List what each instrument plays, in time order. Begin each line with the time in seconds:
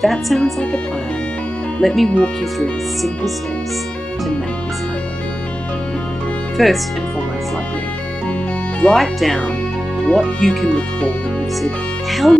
0.05 felt piano D#2 A#5, double bass D#2, analog synth pad A#3 F#4 C#5, cello D#4, synth pluck D#4, viola F#4
0.10 violin D#4
0.32 violin F#4, synth pluck C#5
0.57 synth pluck F#4, violin A#4, felt piano G#5
0.85 synth pluck C#5, violin C#5
1.09 felt piano A#3 F#4 C#5, synth pluck D#4, violin A#4
1.38 violin F#4, felt piano B5
1.63 violin D#4, synth pluck C#5, felt piano A#5
1.90 synth pluck D#4, violin F#4
2.17 felt piano A#3 F#4 C#5 D#6, cello F#4, violin A#4
2.42 synth pluck A#4, violin C#5
2.68 synth pluck D#4, violin A#4
2.93 violin F#4
3.18 felt piano A#3 F#4 C#5 C#6, violin D#4, cello F#4, synth pluck F#4
3.43 synth pluck D#4, violin F#4
3.69 synth pluck A#4, violin A#4
3.95 violin C#5
4.19 double bass F1, felt piano F2 D#6, analog synth pad G#3 F4 C#5, synth pluck C#4, violin C#4, cello F4, viola F4
4.44 violin F4, synth pluck C#5
4.67 synth pluck F4, felt piano F6
4.72 violin G#4
4.94 synth pluck C#5, violin C#5
5.19 felt piano G#3 G#4 C#5, cello C#4, synth pluck C#4, violin G#4
5.47 violin F4
5.69 violin C#4, cello D#4, synth pluck C#5, felt piano D#6
5.94 synth pluck C#4, violin F4
6.20 felt piano G#3 G#4 C#5 C#6, cello F4, violin G#4
6.45 synth pluck G#4, violin C#5
6.69 synth pluck C#4, cello G#4
6.73 violin G#4
6.98 violin F4
7.20 felt piano G#3 G#4 C#5 B5, violin C#4, synth pluck F4
7.45 synth pluck C#4, violin F4
7.70 synth pluck G#4, violin G#4
7.98 violin C#5
8.21 double bass F#1, felt piano F#2 A#5, analog synth pad A#3 F#4 C#5, violin C#4, synth pluck F#4, cello F#4, viola F#4
8.47 violin F#4, synth pluck F#5
8.72 synth pluck A#4, violin A#4, felt piano G#5
8.96 violin C#5, synth pluck F#5
9.22 felt piano A#3 F#4 C#5, synth pluck F#4, violin A#4
9.49 violin F#4
9.72 violin C#4, synth pluck F#5, felt piano A#5
9.98 synth pluck F#4, violin F#4
10.23 felt piano A#3 F#4 C#5 D#6, violin A#4
10.48 synth pluck C#5, violin C#5
10.71 synth pluck F#4, felt piano C#6
10.76 violin A#4
11.01 violin F#4
11.24 felt piano A#3 F#4 C#5, violin C#4, cello G#4, synth pluck A#4
11.48 synth pluck F#4, violin F#4
11.73 cello F#4, violin A#4, synth pluck C#5, felt piano D#6
11.99 violin C#5
12.22 double bass G#1, felt piano G#2 F6, analog synth pad B3 D#4 D#5, violin B3, viola D#4, cello F4, synth pluck G#4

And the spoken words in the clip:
that sounds like a plan, let me walk you through the simple steps to make this happen. First and foremost, like me, write down what you can recall that you've said hell